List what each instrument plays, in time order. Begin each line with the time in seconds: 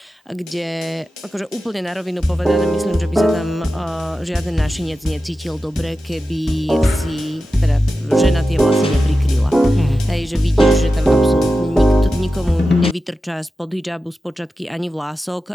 0.47 closed hi-hat
0.81 closed hi-hat
1.16 closed hi-hat
1.52 closed hi-hat
1.87 open hi-hat
2.22 upright bass D#2, closed hi-hat
2.45 grand piano G#3 D#4 G4 C5, open hi-hat
2.58 open hi-hat
2.93 upright bass D#2, closed hi-hat
3.16 grand piano A3 E4 G#4 D#5, open hi-hat
3.29 open hi-hat
3.64 upright bass D#2, closed hi-hat
3.87 open hi-hat
3.99 open hi-hat
4.34 upright bass D#2, closed hi-hat
4.58 kick, open hi-hat
4.70 open hi-hat
5.05 upright bass D#2, closed hi-hat
5.41 open hi-hat
5.76 upright bass D#2, closed hi-hat
5.99 open hi-hat
6.12 open hi-hat
6.47 upright bass D#2, closed hi-hat
6.69 grand piano A#3 D#4 G4 C#5, open hi-hat
6.83 kick, open hi-hat, crash
7.18 closed hi-hat
7.41 open hi-hat
7.53 upright bass G#1, open hi-hat
7.88 upright bass A1, closed hi-hat
8.11 grand piano G#3 C4 D#4 F#4 C5, open hi-hat
8.24 upright bass C2, open hi-hat
8.58 upright bass G#2, grand piano G#3 C4 D#4 F#4 C5, closed hi-hat
8.71 snare
8.81 snare, open hi-hat
8.93 upright bass C#2, open hi-hat
9.29 closed hi-hat
9.51 grand piano G#3 B3 C#4 F4 B4, open hi-hat
9.64 upright bass G#1, open hi-hat
10.00 closed hi-hat
10.23 muted upright bass stroke
10.35 upright bass G#1, open hi-hat
10.58 grand piano G#3 C4 D#4 F#4 C5, snare
10.71 closed hi-hat
10.93 open hi-hat
11.06 upright bass C2, grand piano G#3 C4 D#4 F#4 C5, open hi-hat
11.41 upright bass A#1, closed hi-hat
11.76 upright bass G#1, grand piano G#3 C4 D#4 F#4 C5, open hi-hat
12.12 upright bass F#1, closed hi-hat
12.34 open hi-hat
12.47 upright bass D#2
12.59 high tom
12.71 high tom
12.83 snare